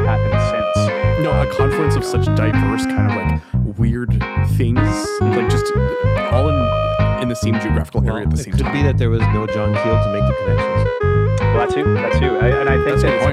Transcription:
X:1
M:4/4
L:1/16
Q:"Swing 16ths" 1/4=108
K:Abmix
V:1 name="Alto saxophone"
c2 e4 c4- c A3 G2 | E E C6 z8 | z2 E2 A G2 A2 _c2 =c e e3- | e6- e z8 z |
z4 c2 e4 c _c =c2 _c A- | A c _c A G A c =c G2 A4 c2 |]
V:2 name="Clean electric guitar"
z2 [A,CGc]2 z2 [A,CGB]2 z4 [A,CGB]2 z2 | z2 [A,CGB]2 z2 [A,CGB]2 z6 [A,CGB]2 | z2 [A,CGc]2 z2 [A,CGB]2 z4 [A,CGB]2 z2 | z2 [A,CGB]2 z2 [A,CGB]2 z6 [A,CGB]2 |
z2 [A,CGc]2 z2 [A,CGB]2 z4 [A,CGB]2 z2 | z2 [A,CGB]2 z2 [A,CGB]2 z6 [A,CGB]2 |]
V:3 name="Picked electric bass" clef=bass
A,,,2 A,,, z2 A,, z A,,, z C,, z A,,, z A,,, z G,,, | A,,,2 A,,, z2 A,, z E,, z _C,, z =C,, z _C,, z G,,, | A,,,2 A,,, z2 A,, z A,,, z C,, z A,,, z G,,, F,,, G,,, | A,,,2 A,,, z2 A,, z E,, z C,, z E,, z C,, z G,,, |
A,,,2 A,,, z2 A,, z A,,, z C,, z A,,, z A,,, z G,,, | A,,,2 A,,, z2 A,, z E,, z C,, z E,, z C,, z G,,, |]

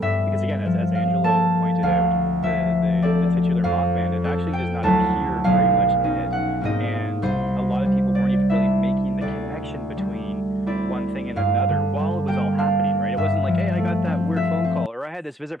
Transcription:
X:1
M:3/4
L:1/8
Q:1/4=100
K:Gdor
V:1 name="Harp"
[eg]3 f a2 | f2 e2 d2 | f3 g a2 | f3 ^f ^d2 |
c3 d e2 | d4 d2 | f3 g f2 | e4 e2 |]
V:2 name="Harp"
[G,,G,A]2 F,2 [B,A]2 | D,,2 F,2 [CA]2 | F,,2 [CA]2 [D,,^F,DE]2 | =B,,,2 [^C^D]2 [^G,,^A,^B,D]2 |
C,,2 G,2 [DE]2 | D,,2 G,2 [CE]2 | G,, D, G, B, D B, | G,, F, A, C F C |]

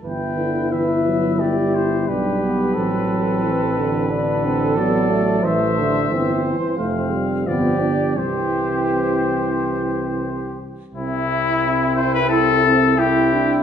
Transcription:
X:1
M:4/4
L:1/16
Q:1/4=88
K:Dmix
V:1 name="Trumpet"
g4 e4 d2 c2 B4- | B12 d4 | [K:C] e6 z2 f4 d4 | c12- c2 z2 |
E6 c B A4 G4 |]
V:2 name="Flugelhorn"
B4 B4 G4 G4 | A8 A8 | [K:C] c4 c6 z2 G4 | G12- G2 z2 |
E12 E4 |]
V:3 name="French horn"
E12 D2 B,2 | C8 D2 C2 B,2 A,2- | [K:C] A,4 C2 z2 C4 B,2 D2 | C12- C2 z2 |
C12 C4 |]
V:4 name="Euphonium" clef=bass
E,2 D,2 E,2 F,2 G,8 | F,4 E,2 D,6 F,4 | [K:C] E,2 D,2 E,2 E,2 A,2 G,2 F,2 z2 | E,12- E,2 z2 |
z8 E2 C2 E2 D2 |]
V:5 name="Tuba" clef=bass
G,,,12 B,,,4 | A,,,16 | [K:C] A,,,4 G,,,2 z2 F,,,4 G,,,4 | C,,12- C,,2 z2 |
C,,16 |]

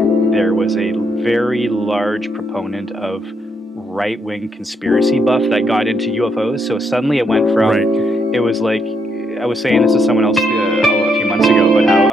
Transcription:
X:1
M:4/4
L:1/16
Q:"Swing 16ths" 1/4=99
K:Dm
V:1 name="Clean electric guitar"
z16 | z16 | z16 | z16 |
z4 c3 d4 c3 G2 |]
V:2 name="Tine electric piano"
[A,DEFc]16- | [A,DEFc]16 | [B,DFGc]16 | [A,^CEG^c]16 |
[A,DEFc]8- [A,DEFc]3 [A,DEFc]4- [A,DEFc] |]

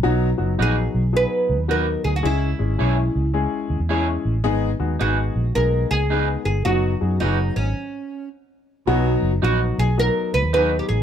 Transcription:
X:1
M:4/4
L:1/16
Q:"Swing" 1/4=109
K:B
V:1 name="Oud"
z4 G4 B4 A2 G F | E8 z8 | z4 F4 A2 G4 G2 | F4 D2 C6 z4 |
z4 F2 G2 A2 B2 B3/2 =G/2 ^G2 |]
V:2 name="Clean electric guitar"
z4 [DFB] z6 z [DFB] z3 | z4 [EGc] z6 z [EGc] z3 | z4 [DGB] z6 z [DGB] z3 | z4 [DFB] z8 z3 |
z4 [DFB] z6 z [DFB] z3 |]
V:3 name="Grand piano"
[F,B,DF]2 [F,B,DF]2 [F,B,DF]2 z2 [F,B,DG]2 z2 [F,B,DF]2 z2 | [G,CEG]2 [G,CEG]2 [G,CEG]2 z2 [G,CEG]2 z2 [G,CEG]2 z2 | [G,B,DG]2 [G,B,DF]2 [G,B,DG]2 z2 [G,B,DG]2 z2 [G,B,DG]2 z2 | [F,B,DF]2 [F,B,DG]2 [F,B,DG]2 z8 z2 |
[F,B,DF]2 z2 [F,B,DF]2 z2 [F,B,DF]2 z2 [F,B,DG]2 z2 |]
V:4 name="Baritone saxophone" clef=bass
z16 | z16 | z16 | z16 |
B,,2 z12 z2 |]
V:5 name="Fingered electric bass" clef=bass
B,,,2 F,,,2 A,,,2 B,,,3 z C,, D,,3 =D,,2 | C,,2 G,,,2 B,,,2 C,,3 z D,, E,,3 =A,,,2 | G,,,2 D,,2 G,,,2 A,,,2 B,,,2 C,,4 =G,,,2 | F,,,2 F,,2 F,,,2 G,,,2 z8 |
B,,,2 F,,,2 A,,,2 B,,,3 z C,, D,,3 =A,,,2 |]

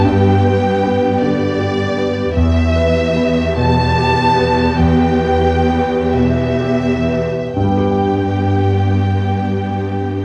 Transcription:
X:1
M:6/8
L:1/16
Q:3/8=47
K:G
V:1 name="Violin section"
g6 d6 | e6 a6 | g6 e6 | g12 |]
V:2 name="Viola section"
[B,G]12 | [B,G]12- | [B,G]8- [B,G]3 z | [B,G]12 |]
V:3 name="Grand piano"
[G,,B,]2 B2 B,2 D,2 G2 B,2 | E,,2 B2 B,2 B,,2 G2 B,2 | E,,2 B2 B,2 B,,2 G2 B,2 | [G,,G,B,GBg]12 |]
V:4 name="Cello section" clef=bass
G,,12 | E,,12- | E,,8- E,,3 z | G,,12 |]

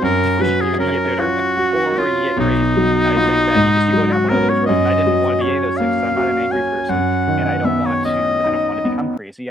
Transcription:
X:1
M:6/8
L:1/16
Q:3/8=52
K:F#
V:1 name="Oboe"
A2 B G A2 F4 E2 | D8- D F A c | d4 c2 e4 g2 | f4 =e c d4- d z |]
V:2 name="Grand piano"
F,,2 F,2 C2 E2 F2 C2 | B,,,2 F,2 [B,E]2 G,,2 F,2 [B,C]2 | F,,2 F,2 C2 A,2 F2 C2 | F,,2 D,2 B,2 C2 D2 B,2 |]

